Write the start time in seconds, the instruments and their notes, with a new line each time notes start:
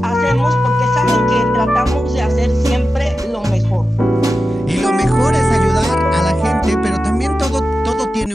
Already playing: upright bass F#2, grand piano F#3 A#3 D4 E4 F#4
0.10 muted trumpet A#4
0.28 upright bass B1, brush sweep
0.37 muted trumpet B4
1.03 grand piano F#3 B3
1.07 grand piano A3 D4, snare, hi-hat pedal
1.14 grand piano A4
1.67 muted trumpet D5
1.85 upright bass D2, grand piano F#4 B4, brush sweep, snare
2.26 grand piano B4
2.64 grand piano C#5, snare, hi-hat pedal
3.05 grand piano D5
3.17 muted upright bass stroke, snare
3.44 upright bass A1, brush sweep, snare
3.98 grand piano G3 B3 C#4 E4 F#4
4.23 snare, hi-hat pedal
4.76 grand piano C#4 E4 F#4, muted upright bass stroke, snare
4.82 muted trumpet G4
5.01 upright bass E1, brush sweep
5.09 muted trumpet A4
5.44 grand piano G4
5.65 grand piano A4
5.82 upright bass D#2, grand piano B4, snare, hi-hat pedal
5.87 muted trumpet E4
6.05 grand piano C#5
6.24 grand piano E5
6.40 muted trumpet D4
6.45 grand piano F#5
6.61 upright bass D2, grand piano A3 C#4 E4 F#4, brush sweep, snare
6.66 muted trumpet F#4
7.22 muted trumpet G4
7.42 snare, hi-hat pedal
7.49 muted trumpet A4
7.96 muted upright bass stroke
8.20 upright bass A1, grand piano C#4, brush sweep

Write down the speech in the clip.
hacemos porque saben que tratamos de hacer siempre lo mejor. Y lo mejor es ayudar a la gente, pero también todo, todo tiene